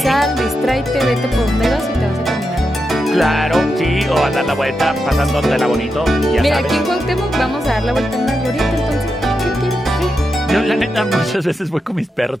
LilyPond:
<<
  \new Staff \with { instrumentName = "Steel-string acoustic guitar" } { \time 4/4 \key d \major \tempo 4 = 190 d''8 fis''8 r4. b'8 d''8 c''8 | cis''8 e''8 fis''8 d''8 cis''8 d''8 e''8 f''8 | fis''8 a''8 b''8 gis''8 a''4.~ a''16 r16 | r8 g'8 a'8 b'8 c''8 e'8 g'8 c''8 |
d''8 cis''8 b'8 bes'8 a'8 d'8 fis'8 a'8 | gis'8 b'8 d''8 cis''8 b'8 gis'8 r4 | cis''4. fis''8 g''8 e''8 cis''8 a'8 | b'8 a'8 g'8 fis'8 g'8 a'8 b'8 cis''8 |
d''8 fis''8 r4. b'8 d''8 c''8 | }
  \new Staff \with { instrumentName = "Mandolin" } { \time 4/4 \key d \major r4 <a fis' d'' fis''>8 r4. <a fis' d'' fis''>8 r8 | r4 <b e' cis'' a''>8 r4. <b e' cis'' a''>8 r8 | r4 <a fis' d'' fis''>8 r4. <a fis' d'' fis''>8 r8 | r4 <c' e' c'' g''>8 r4. <c' e' c'' g''>8 r8 |
r4 <a fis' d'' fis''>8 r4. <a fis' d'' fis''>8 r8 | r4 <b e' b' gis''>8 r4. <b e' b' gis''>8 r8 | r4 <a e' cis'' a''>8 r4. <a e' cis'' a''>8 r8 | r4 <b g' d'' g''>8 r4. <b g' d'' g''>8 r8 |
r4 <a fis' d'' fis''>8 r4. <a fis' d'' fis''>8 r8 | }
  \new Staff \with { instrumentName = "Five-string banjo" } { \time 4/4 \key d \major r4 <a d'>8 r4. <a d'>8 r8 | r4 <a b e'>8 r4. <a b e'>8 r8 | r4 <a d'>8 r4. <a d'>8 r8 | r4 <g c' e'>8 r4. <g c' e'>8 r8 |
r4 <a d'>8 r4. <a d'>8 r8 | r4 <gis b e'>8 r4. <gis b e'>8 r8 | r4 <a cis' e'>8 r4. <a cis' e'>8 r8 | r4 <g b d'>8 r4. <g b d'>8 r8 |
r4 <a d'>8 r4. <a d'>8 r8 | }
  \new Staff \with { instrumentName = "Steel-string acoustic guitar" } { \time 4/4 \key d \major << { r4 <d a d' fis'>4 r2 | r4 <e b cis' e'>8 <cis' e'>8 r2 | r4 <d a d' fis'>4 r4 <d a d' fis'>8 <d' fis'>8 | r4 <e g c' e'>4 r4 <e g c' e'>4 |
r4 <d a d' fis'>4 r4 <d a d' fis'>8 <d' fis'>8 | r4 <e gis b e'>8 <b e'>8 r4 <e gis b e'>8 <b e'>8 | r4 <e a cis' e'>4 r4 <e a cis' e'>8 <cis' e'>8 | r4 <d g b g'>4 r2 |
r4 <d a d' fis'>4 r2 | } \\ { d2 cis4 b,4 | a,2 b,4 cis4 | d2 a,2 | c2 g,2 |
d2 a,2 | e,2 b,2 | a,2 e,2 | g,2 b,4 cis4 |
d2 fis,4 b,4 | } >> }
  \new Staff \with { instrumentName = "Upright bass" } { \clef bass \time 4/4 \key d \major d,2 a,,2 | a,,2 e,2 | d,2 a,,2 | c,2 g,,2 |
d,2 cis,4 d,4 | e,2 b,,2 | a,,2 b,,4 a,,4 | g,,4 a,,4 b,,4 cis,4 |
d,2 a,,2 | }
>>